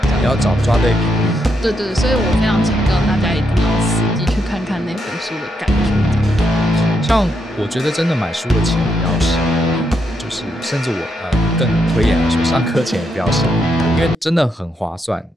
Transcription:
0.03 fingered electric bass C#1, distorted electric guitar C#2 G#2, kick, crash
0.21 fingered electric bass C#1, distorted electric guitar C#2 G#2
0.39 fingered electric bass C#1, distorted electric guitar C#2 G#2
0.58 snare
0.73 fingered electric bass A1, distorted electric guitar A2 E3 A3, kick, crash
1.45 kick, snare, crash
1.97 fingered electric bass D1, distorted electric guitar D2 A2 D3, kick
2.16 crash
2.33 fingered electric bass A1, distorted electric guitar A2 E3 A3, kick
2.69 fingered electric bass C#1, distorted electric guitar C#2 G#2
2.86 fingered electric bass C#1, distorted electric guitar C#2 G#2, kick, crash
3.04 fingered electric bass C#1, distorted electric guitar C#2 G#2
3.22 fingered electric bass C#1, distorted electric guitar C#2 G#2
3.57 fingered electric bass A1, distorted electric guitar A2 E3 A3, kick, crash
4.27 kick, snare, crash
4.97 crash
5.68 fingered electric bass C#1, distorted electric guitar C#2 G#2, kick, crash
5.85 fingered electric bass C#1, distorted electric guitar C#2 G#2
6.03 fingered electric bass C#1, distorted electric guitar C#2 G#2
6.22 snare
6.39 fingered electric bass A1, distorted electric guitar A2 E3 A3, kick, crash
7.09 kick, snare, crash
7.80 crash
8.50 fingered electric bass A1, distorted electric guitar A2 E3, kick, crash
8.68 fingered electric bass A1, distorted electric guitar A2 E3
8.85 fingered electric bass A1, distorted electric guitar A2 E3
9.05 snare
9.21 fingered electric bass E2, distorted electric guitar E3 B3 E4, kick, crash
9.91 kick, snare, crash
10.62 crash
11.33 fingered electric bass A1, distorted electric guitar A2 E3, kick, crash
11.51 fingered electric bass A1, distorted electric guitar A2 E3
11.68 fingered electric bass A1, distorted electric guitar A2 E3
11.87 snare
12.03 fingered electric bass E2, distorted electric guitar E3 B3 E4, kick, crash
12.75 snare
12.92 snare
13.26 fingered electric bass A1, distorted electric guitar A2 E3 A3, high tom
13.44 mid tom
13.62 fingered electric bass E2, distorted electric guitar E3 B3 E4
13.80 floor tom
13.97 fingered electric bass A1, distorted electric guitar A2 E3, floor tom

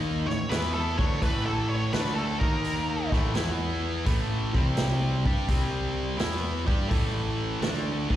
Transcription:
Already playing: picked electric bass D#2, distorted electric guitar D#3 A#3 D#4
0.27 picked electric bass A1, distorted electric guitar A2 E3, lead electric guitar C#5, snare
0.49 picked electric bass E2, distorted electric guitar E3 B3 E4, lead electric guitar B4, snare, open hi-hat
0.73 lead electric guitar A4
0.98 picked electric bass D2, distorted electric guitar D3 A3 D4, lead electric guitar C#5, kick
1.22 picked electric bass A1, distorted electric guitar A2 E3 A3, lead electric guitar B4, kick, open hi-hat
1.46 lead electric guitar A4
1.68 lead electric guitar C#5
1.93 picked electric bass D2, distorted electric guitar D3 A3 D4, lead electric guitar B4, snare, open hi-hat
2.15 lead electric guitar A4
2.40 picked electric bass D#2, distorted electric guitar D#3 A#3 D#4, lead electric guitar A#4, kick
2.64 open hi-hat
3.12 picked electric bass A1, distorted electric guitar A2 E3 A3, kick, snare
3.35 picked electric bass E2, distorted electric guitar E3 B3 E4, snare, open hi-hat
4.06 picked electric bass A1, distorted electric guitar A2 E3 A3, kick, open hi-hat
4.54 picked electric bass C2, distorted electric guitar C3 G3 C4, kick
4.77 snare, open hi-hat
5.26 picked electric bass G2, distorted electric guitar G3 D4 G4, kick
5.48 picked electric bass C2, distorted electric guitar C3 G3 C4, kick, open hi-hat
6.19 picked electric bass E2, distorted electric guitar E3 B3 E4, snare, open hi-hat
6.66 picked electric bass G2, distorted electric guitar G3 D4 G4, kick
6.89 picked electric bass A1, distorted electric guitar A2 E3 A3, kick, open hi-hat
7.61 picked electric bass D2, distorted electric guitar D3 A3 D4, snare, open hi-hat
8.09 picked electric bass D#2, distorted electric guitar D#3 A#3 D#4, kick

